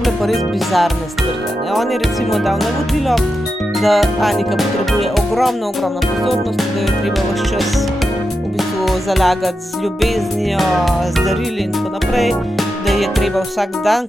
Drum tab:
HH |x-x-x-x-x-x-x-|x-x-x-x-x-x-x-|x-x-x-x-x-x-x-|x-x-x-x-------|
SD |----o---------|----o-------o-|----o-----o-o-|----o---o--o--|
FT |--------------|--------------|--------------|-------------o|
BD |o-----o-o-----|o-----o-o-----|o-----o-o-----|o-----o-o-o-o-|

HH |x-x-x-x-x-x-x-|x-x-x-x-x-x-x-|x-x-x-x-x-x-x-|
SD |----o-o-------|----o-------o-|----o-o-------|
FT |--------------|--------------|--------------|
BD |o-----o-o-----|o-----o-o-----|o-----o-o-----|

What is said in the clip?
bile pa res bizarne stvari. On je recimo dal navodilo, da Anika potrebuje ogromno, ogromno pozornosti, da jo je treba vse čas v bistvu zalagati z ljubeznijo, z darili in tako naprej, da je treba vsak dan